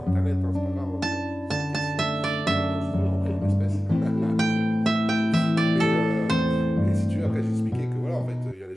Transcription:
0, 0, Header, 1, 3, 480
1, 0, Start_track
1, 0, Tempo, 956785
1, 30, Time_signature, 4, 2, 24, 8
1, 4275, End_track
2, 0, Start_track
2, 0, Title_t, "Koto"
2, 0, Program_c, 0, 107
2, 0, Note_on_c, 0, 76, 83
2, 57, Note_off_c, 0, 76, 0
2, 514, Note_on_c, 0, 81, 90
2, 753, Note_off_c, 0, 81, 0
2, 755, Note_on_c, 0, 81, 72
2, 874, Note_off_c, 0, 81, 0
2, 876, Note_on_c, 0, 81, 77
2, 997, Note_on_c, 0, 76, 84
2, 1122, Note_on_c, 0, 74, 72
2, 1237, Note_off_c, 0, 76, 0
2, 1239, Note_on_c, 0, 76, 95
2, 1506, Note_off_c, 0, 81, 0
2, 1925, Note_off_c, 0, 74, 0
2, 1988, Note_off_c, 0, 76, 0
2, 2203, Note_on_c, 0, 79, 94
2, 2438, Note_on_c, 0, 76, 77
2, 2550, Note_off_c, 0, 79, 0
2, 2552, Note_on_c, 0, 79, 76
2, 2675, Note_off_c, 0, 76, 0
2, 2677, Note_on_c, 0, 76, 73
2, 2796, Note_on_c, 0, 74, 75
2, 2911, Note_on_c, 0, 69, 81
2, 3158, Note_on_c, 0, 72, 96
2, 3228, Note_off_c, 0, 79, 0
2, 3426, Note_off_c, 0, 76, 0
2, 3599, Note_off_c, 0, 74, 0
2, 3865, Note_off_c, 0, 69, 0
2, 4019, Note_off_c, 0, 72, 0
2, 4275, End_track
3, 0, Start_track
3, 0, Title_t, "Steel-string acoustic guitar"
3, 0, Program_c, 1, 25
3, 32, Note_on_c, 1, 42, 70
3, 276, Note_on_c, 1, 62, 56
3, 514, Note_on_c, 1, 64, 63
3, 753, Note_off_c, 1, 62, 0
3, 756, Note_on_c, 1, 50, 62
3, 760, Note_on_c, 1, 62, 56
3, 1000, Note_on_c, 1, 57, 56
3, 1227, Note_off_c, 1, 42, 0
3, 1232, Note_off_c, 1, 62, 0
3, 1233, Note_on_c, 1, 42, 61
3, 1238, Note_on_c, 1, 62, 53
3, 1466, Note_off_c, 1, 42, 0
3, 1472, Note_on_c, 1, 42, 61
3, 1710, Note_off_c, 1, 42, 0
3, 1712, Note_on_c, 1, 43, 60
3, 1925, Note_off_c, 1, 62, 0
3, 1926, Note_off_c, 1, 57, 0
3, 1951, Note_off_c, 1, 43, 0
3, 1952, Note_off_c, 1, 64, 0
3, 1953, Note_off_c, 1, 50, 0
3, 1953, Note_on_c, 1, 45, 74
3, 1955, Note_on_c, 1, 52, 61
3, 1959, Note_on_c, 1, 57, 58
3, 1962, Note_on_c, 1, 60, 60
3, 1966, Note_on_c, 1, 64, 65
3, 2189, Note_off_c, 1, 60, 0
3, 2195, Note_on_c, 1, 60, 57
3, 2432, Note_off_c, 1, 64, 0
3, 2438, Note_on_c, 1, 64, 61
3, 2667, Note_off_c, 1, 52, 0
3, 2671, Note_off_c, 1, 60, 0
3, 2673, Note_on_c, 1, 52, 63
3, 2677, Note_on_c, 1, 60, 60
3, 2912, Note_off_c, 1, 57, 0
3, 2918, Note_on_c, 1, 57, 58
3, 3154, Note_off_c, 1, 60, 0
3, 3158, Note_on_c, 1, 40, 58
3, 3161, Note_on_c, 1, 60, 58
3, 3392, Note_off_c, 1, 40, 0
3, 3394, Note_on_c, 1, 43, 61
3, 3630, Note_off_c, 1, 45, 0
3, 3633, Note_off_c, 1, 43, 0
3, 3636, Note_on_c, 1, 45, 59
3, 3843, Note_off_c, 1, 52, 0
3, 3845, Note_off_c, 1, 57, 0
3, 3847, Note_off_c, 1, 60, 0
3, 3871, Note_off_c, 1, 45, 0
3, 3873, Note_on_c, 1, 47, 74
3, 3874, Note_off_c, 1, 64, 0
3, 4117, Note_on_c, 1, 63, 56
3, 4275, Note_off_c, 1, 47, 0
3, 4275, Note_off_c, 1, 63, 0
3, 4275, End_track
0, 0, End_of_file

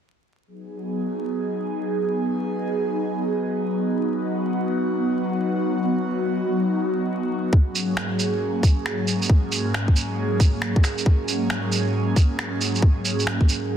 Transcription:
0, 0, Header, 1, 3, 480
1, 0, Start_track
1, 0, Key_signature, 5, "minor"
1, 0, Tempo, 441176
1, 514, Time_signature, 4, 2, 24, 8
1, 14979, End_track
2, 0, Start_track
2, 0, Title_t, "Analog synth pad"
2, 0, Program_c, 0, 89
2, 508, Note_on_c, 0, 59, 71
2, 509, Note_on_c, 0, 54, 76
2, 509, Note_on_c, 0, 68, 86
2, 512, Note_on_c, 0, 63, 69
2, 4313, Note_off_c, 0, 68, 0
2, 4343, Note_on_c, 0, 66, 89
2, 8147, Note_off_c, 0, 59, 0
2, 8149, Note_off_c, 0, 63, 0
2, 8150, Note_off_c, 0, 66, 0
2, 8181, Note_on_c, 0, 44, 79
2, 8182, Note_on_c, 0, 61, 74
2, 8187, Note_on_c, 0, 58, 71
2, 8187, Note_on_c, 0, 68, 86
2, 14979, Note_off_c, 0, 44, 0
2, 14979, Note_off_c, 0, 54, 0
2, 14979, Note_off_c, 0, 58, 0
2, 14979, Note_off_c, 0, 61, 0
2, 14979, Note_off_c, 0, 68, 0
2, 14979, End_track
3, 0, Start_track
3, 0, Title_t, "Drums"
3, 8190, Note_on_c, 9, 36, 105
3, 8299, Note_off_c, 9, 36, 0
3, 8438, Note_on_c, 9, 82, 49
3, 8546, Note_off_c, 9, 82, 0
3, 8669, Note_on_c, 9, 26, 95
3, 8778, Note_off_c, 9, 26, 0
3, 8915, Note_on_c, 9, 82, 50
3, 9024, Note_off_c, 9, 82, 0
3, 9392, Note_on_c, 9, 36, 94
3, 9399, Note_on_c, 9, 82, 51
3, 9500, Note_off_c, 9, 36, 0
3, 9508, Note_off_c, 9, 82, 0
3, 9638, Note_on_c, 9, 26, 94
3, 9746, Note_off_c, 9, 26, 0
3, 9877, Note_on_c, 9, 82, 49
3, 9985, Note_off_c, 9, 82, 0
3, 10034, Note_on_c, 9, 82, 27
3, 10113, Note_on_c, 9, 36, 100
3, 10143, Note_off_c, 9, 82, 0
3, 10222, Note_off_c, 9, 36, 0
3, 10358, Note_on_c, 9, 82, 50
3, 10467, Note_off_c, 9, 82, 0
3, 10600, Note_on_c, 9, 26, 96
3, 10709, Note_off_c, 9, 26, 0
3, 10749, Note_on_c, 9, 36, 52
3, 10836, Note_on_c, 9, 82, 49
3, 10858, Note_off_c, 9, 36, 0
3, 10945, Note_off_c, 9, 82, 0
3, 11315, Note_on_c, 9, 36, 90
3, 11321, Note_on_c, 9, 82, 49
3, 11424, Note_off_c, 9, 36, 0
3, 11430, Note_off_c, 9, 82, 0
3, 11552, Note_on_c, 9, 26, 96
3, 11661, Note_off_c, 9, 26, 0
3, 11709, Note_on_c, 9, 36, 92
3, 11792, Note_on_c, 9, 26, 55
3, 11792, Note_on_c, 9, 82, 51
3, 11818, Note_off_c, 9, 36, 0
3, 11901, Note_off_c, 9, 26, 0
3, 11901, Note_off_c, 9, 82, 0
3, 11948, Note_on_c, 9, 82, 27
3, 12034, Note_on_c, 9, 36, 98
3, 12057, Note_off_c, 9, 82, 0
3, 12143, Note_off_c, 9, 36, 0
3, 12276, Note_on_c, 9, 82, 50
3, 12385, Note_off_c, 9, 82, 0
3, 12511, Note_on_c, 9, 26, 96
3, 12619, Note_off_c, 9, 26, 0
3, 12753, Note_on_c, 9, 82, 50
3, 12862, Note_off_c, 9, 82, 0
3, 13234, Note_on_c, 9, 36, 92
3, 13238, Note_on_c, 9, 82, 51
3, 13343, Note_off_c, 9, 36, 0
3, 13347, Note_off_c, 9, 82, 0
3, 13479, Note_on_c, 9, 26, 95
3, 13587, Note_off_c, 9, 26, 0
3, 13724, Note_on_c, 9, 82, 52
3, 13833, Note_off_c, 9, 82, 0
3, 13875, Note_on_c, 9, 82, 28
3, 13953, Note_on_c, 9, 36, 101
3, 13984, Note_off_c, 9, 82, 0
3, 14062, Note_off_c, 9, 36, 0
3, 14200, Note_on_c, 9, 82, 52
3, 14308, Note_off_c, 9, 82, 0
3, 14355, Note_on_c, 9, 82, 29
3, 14436, Note_on_c, 9, 26, 99
3, 14464, Note_off_c, 9, 82, 0
3, 14545, Note_off_c, 9, 26, 0
3, 14586, Note_on_c, 9, 36, 56
3, 14676, Note_on_c, 9, 82, 53
3, 14695, Note_off_c, 9, 36, 0
3, 14785, Note_off_c, 9, 82, 0
3, 14979, End_track
0, 0, End_of_file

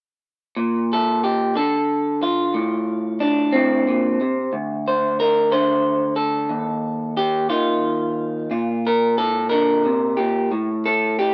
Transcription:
0, 0, Header, 1, 2, 480
1, 0, Start_track
1, 0, Tempo, 660793
1, 405, Time_signature, 6, 3, 24, 8
1, 4722, Tempo, 666667
1, 8201, End_track
2, 0, Start_track
2, 0, Title_t, "Clean electric guitar"
2, 0, Program_c, 0, 27
2, 410, Note_on_c, 0, 46, 59
2, 676, Note_on_c, 0, 69, 75
2, 896, Note_off_c, 0, 69, 0
2, 899, Note_on_c, 0, 67, 73
2, 1130, Note_off_c, 0, 46, 0
2, 1130, Note_on_c, 0, 50, 52
2, 1133, Note_off_c, 0, 67, 0
2, 1138, Note_on_c, 0, 69, 75
2, 1613, Note_off_c, 0, 69, 0
2, 1617, Note_on_c, 0, 65, 69
2, 1846, Note_on_c, 0, 45, 62
2, 1851, Note_off_c, 0, 50, 0
2, 2327, Note_on_c, 0, 62, 78
2, 2561, Note_on_c, 0, 60, 78
2, 2565, Note_off_c, 0, 45, 0
2, 2574, Note_on_c, 0, 45, 55
2, 2578, Note_off_c, 0, 65, 0
2, 2814, Note_off_c, 0, 45, 0
2, 2817, Note_on_c, 0, 46, 54
2, 3050, Note_off_c, 0, 62, 0
2, 3054, Note_off_c, 0, 46, 0
2, 3057, Note_on_c, 0, 48, 52
2, 3285, Note_off_c, 0, 60, 0
2, 3288, Note_on_c, 0, 38, 62
2, 3294, Note_off_c, 0, 48, 0
2, 3542, Note_on_c, 0, 72, 74
2, 3773, Note_off_c, 0, 72, 0
2, 3776, Note_on_c, 0, 70, 79
2, 4007, Note_on_c, 0, 50, 60
2, 4008, Note_off_c, 0, 70, 0
2, 4011, Note_on_c, 0, 72, 66
2, 4473, Note_off_c, 0, 72, 0
2, 4475, Note_on_c, 0, 69, 72
2, 4714, Note_off_c, 0, 38, 0
2, 4717, Note_on_c, 0, 39, 56
2, 4723, Note_off_c, 0, 50, 0
2, 5198, Note_off_c, 0, 69, 0
2, 5205, Note_on_c, 0, 67, 80
2, 5436, Note_off_c, 0, 67, 0
2, 5439, Note_on_c, 0, 65, 73
2, 5443, Note_on_c, 0, 51, 53
2, 6143, Note_off_c, 0, 39, 0
2, 6145, Note_off_c, 0, 51, 0
2, 6162, Note_off_c, 0, 65, 0
2, 6167, Note_on_c, 0, 46, 59
2, 6171, Note_on_c, 0, 65, 37
2, 6425, Note_on_c, 0, 70, 82
2, 6648, Note_off_c, 0, 70, 0
2, 6651, Note_on_c, 0, 69, 80
2, 6875, Note_off_c, 0, 69, 0
2, 6878, Note_on_c, 0, 70, 80
2, 6891, Note_on_c, 0, 50, 55
2, 7133, Note_off_c, 0, 50, 0
2, 7136, Note_on_c, 0, 48, 50
2, 7361, Note_off_c, 0, 65, 0
2, 7363, Note_on_c, 0, 67, 62
2, 7370, Note_off_c, 0, 46, 0
2, 7374, Note_off_c, 0, 48, 0
2, 7379, Note_on_c, 0, 46, 50
2, 7603, Note_off_c, 0, 70, 0
2, 7608, Note_off_c, 0, 67, 0
2, 7611, Note_off_c, 0, 46, 0
2, 7614, Note_on_c, 0, 45, 62
2, 7857, Note_on_c, 0, 69, 81
2, 8090, Note_off_c, 0, 69, 0
2, 8097, Note_on_c, 0, 67, 82
2, 8201, Note_off_c, 0, 45, 0
2, 8201, Note_off_c, 0, 67, 0
2, 8201, End_track
0, 0, End_of_file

